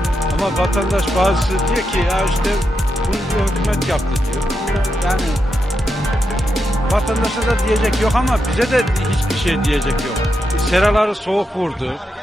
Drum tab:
HH |x-xxx-x-xxxxxxx-|x-xxx-x-xxxxxxx-|x-xxx-x-xxxxxxx-|x-xxx-x-xxxxxxx-|
SH |xx--x-x-x--xxxx-|xx--x-x-x--xxxx-|xx--x-x-x--xxxx-|xx--x-x-x--xxxx-|
SD |----o--r-r--o---|----o-r-----o---|----o--r-r--o---|----o-r-----o---|
BD |o--o---o--o-----|o------o------o-|o--o---o--o--o--|o------o------o-|

HH |x-xxx-x-xxxxxxx-|x-xxx-x-xxxxxxx-|x-xxx-x-xxxxxxx-|x-xxx-x-xxxxxxx-|
SH |xx--x-x-x--xxxx-|xx--x-x-x--xxxx-|xx--x-x-x--xxxx-|xx--x-x-x--xxxx-|
SD |----o--r-r--o---|----o-r-----o---|----o--r-r--o---|----o-r-----o---|
BD |o--o---o--o-----|o------o------o-|o--o---o--o--o--|o------o------o-|